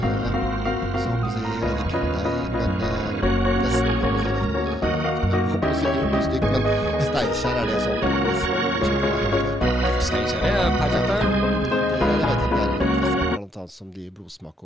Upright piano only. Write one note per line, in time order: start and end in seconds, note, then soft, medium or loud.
0.02 0.61 G#2 medium
0.02 0.25 C4 medium
0.02 0.25 F#4 medium
0.02 0.25 A#4 medium
0.02 0.25 F5 medium
0.34 0.54 C4 medium
0.34 0.54 F#4 medium
0.34 0.54 A#4 medium
0.34 0.54 F5 medium
0.65 0.83 C4 medium
0.65 0.83 F#4 medium
0.65 0.83 A#4 medium
0.65 0.83 F5 medium
0.94 1.14 C4 medium
0.94 1.14 F#4 medium
0.94 1.14 A#4 medium
0.94 1.14 F5 medium
1.23 1.44 F#5 medium
1.23 1.44 D#6 medium
1.45 1.83 A#5 medium
1.62 2.21 C#3 medium
1.62 1.85 C#4 medium
1.62 1.85 F4 medium
1.62 1.85 B4 medium
1.62 1.85 D#5 medium
1.93 2.14 C#4 medium
1.93 2.14 F4 medium
1.93 2.14 B4 medium
1.93 2.14 D#5 medium
2.25 2.43 C#4 medium
2.25 2.43 F4 medium
2.25 2.43 B4 medium
2.25 2.43 D#5 medium
2.53 2.74 C#4 medium
2.53 2.74 F4 medium
2.53 2.74 B4 medium
2.53 2.74 D#5 medium
2.82 3.11 C#4 medium
2.82 3.11 F4 medium
2.82 3.11 B4 medium
2.82 3.11 D#5 medium
3.22 3.38 A#3 medium
3.22 3.38 C#4 medium
3.22 3.38 F#4 medium
3.22 3.38 C#5 medium
3.45 3.63 A#3 medium
3.45 3.63 C#4 medium
3.45 3.63 F#4 medium
3.45 3.63 C#5 medium
3.73 3.94 A#3 medium
3.73 3.94 C#4 medium
3.73 3.94 F#4 medium
3.73 3.94 C#5 medium
4.02 4.18 A#3 medium
4.02 4.18 C#4 medium
4.02 4.18 F#4 medium
4.02 4.18 C#5 medium
4.25 4.43 A#3 medium
4.25 4.43 C#4 medium
4.25 4.43 F#4 medium
4.25 4.43 C#5 medium
4.54 4.74 A#3 medium
4.54 4.74 C#4 medium
4.54 4.74 F#4 medium
4.54 4.74 C#5 medium
4.82 5.41 D#3 medium
4.82 4.97 A#3 medium
4.82 4.97 D#4 medium
4.82 4.97 F#4 medium
4.82 4.98 D#5 medium
5.04 5.22 A#3 medium
5.04 5.22 D#4 medium
5.04 5.22 F#4 medium
5.04 5.22 F5 medium
5.33 5.53 A#3 medium
5.33 5.53 D#4 medium
5.33 5.53 F#4 medium
5.33 5.53 D#5 medium
5.62 6.21 D#3 medium
5.62 5.77 C#4 medium
5.62 5.77 E4 medium
5.62 5.78 G4 medium
5.62 5.78 D#5 loud
5.84 6.02 C#4 medium
5.84 6.02 E4 medium
5.84 6.02 G4 medium
5.84 6.02 C#5 loud
6.01 6.12 D#5 medium
6.13 6.33 C#4 medium
6.13 6.33 E4 medium
6.13 6.33 G4 medium
6.13 6.33 D#5 loud
6.42 7.00 G#2 medium
6.42 6.57 B3 medium
6.42 6.57 D#4 medium
6.42 6.57 G#4 medium
6.42 6.57 D#5 medium
6.64 6.82 B3 medium
6.64 6.82 D#4 medium
6.64 6.82 G#4 medium
6.64 6.82 D#5 medium
6.93 7.13 B3 medium
6.93 7.13 D#4 medium
6.93 7.13 G#4 medium
6.93 7.13 D#5 medium
7.21 7.37 B3 medium
7.21 7.37 D#4 medium
7.21 7.37 G#4 medium
7.21 7.37 A#4 medium
7.44 7.62 B3 medium
7.44 7.62 D#4 medium
7.44 7.62 G#4 medium
7.44 7.62 B4 medium
7.73 7.93 B3 medium
7.73 7.93 D#4 medium
7.73 7.93 G#4 medium
7.73 7.93 D#5 medium
8.02 8.60 C#3 medium
8.02 8.17 A#3 medium
8.02 8.17 C#4 medium
8.02 8.17 F#4 medium
8.02 8.17 C#5 medium
8.24 8.42 A#3 medium
8.24 8.42 C#4 medium
8.24 8.42 F#4 medium
8.24 8.42 A#4 medium
8.52 8.73 A#3 medium
8.52 8.73 C#4 medium
8.52 8.73 F#4 medium
8.52 8.73 C#5 medium
8.81 9.40 C#3 medium
8.81 8.97 G#3 medium
8.81 8.97 C#4 medium
8.81 8.97 F4 medium
8.81 8.97 C#5 medium
9.03 9.21 G#3 medium
9.03 9.21 C#4 medium
9.03 9.21 F4 medium
9.03 9.21 C#5 medium
9.32 9.53 G#3 medium
9.32 9.53 C#4 medium
9.32 9.53 F4 medium
9.32 9.53 C#5 medium
9.60 10.19 B2 medium
9.60 9.76 B3 medium
9.60 9.76 D#4 medium
9.60 9.76 F#4 medium
9.60 9.76 D#5 medium
9.83 10.01 B3 medium
9.83 10.01 D#4 medium
9.83 10.01 F#4 medium
9.83 10.01 C#5 medium
10.11 10.32 B3 medium
10.11 10.32 D#4 medium
10.11 10.33 F#4 medium
10.11 10.32 D#5 medium
10.40 10.56 B3 medium
10.40 10.56 D#4 medium
10.40 10.56 F#4 medium
10.40 10.56 D#5 medium
10.62 10.81 B3 medium
10.62 10.80 D#4 medium
10.62 10.81 F#4 medium
10.62 10.81 F#5 medium
10.92 11.12 B3 medium
10.92 11.12 D#4 medium
10.92 11.12 F#4 medium
10.92 11.12 D#5 medium
11.20 11.79 C3 medium
11.20 11.36 G#3 medium
11.20 11.36 C4 medium
11.20 11.36 D#4 medium
11.20 11.36 C5 medium
11.42 11.60 G#3 medium
11.42 11.61 C4 medium
11.42 11.61 D#4 medium
11.42 11.61 C5 medium
11.71 11.92 G#3 medium
11.71 11.92 C4 medium
11.71 11.92 D#4 medium
11.71 11.92 C5 loud
11.83 11.99 D#5 medium
12.00 12.59 C#3 medium
12.00 12.16 G#3 medium
12.00 12.16 C#4 medium
12.00 12.16 F4 medium
12.00 12.16 B4 medium
12.00 12.22 F5 medium
12.23 12.41 G#3 medium
12.23 12.41 C#4 medium
12.23 12.41 F4 medium
12.23 12.41 B4 loud
12.23 12.39 G#5 medium
12.41 12.78 B5 medium
12.51 12.72 G#3 medium
12.51 12.72 C#4 medium
12.51 12.72 F4 medium
12.51 12.72 B4 medium
12.80 13.38 C#3 medium
12.80 12.96 A#3 medium
12.80 12.96 C#4 medium
12.80 12.96 F#4 medium
12.80 12.96 C#5 medium
13.02 13.20 A#3 medium
13.02 13.20 C#4 medium
13.02 13.21 F#4 medium
13.02 13.21 C#5 medium
13.31 13.38 A#3 medium
13.31 13.38 C#4 medium
13.31 13.38 F#4 medium
13.31 13.38 A#4 medium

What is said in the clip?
Ja. Hvis jeg håper å si, jeg vet ikke fra deg, men eh, nesten håper å si, Jeg vet ikke om jeg, vet ikke om jeg håper å si gjør noe stygt, men Steinkjer, er det sånn nesten godkjent for deg innafor? Ja, Steinkjer er perfekt, det. Ja, det, jeg, jeg vet at det er en rockfestival, blant annet som de Blodsmak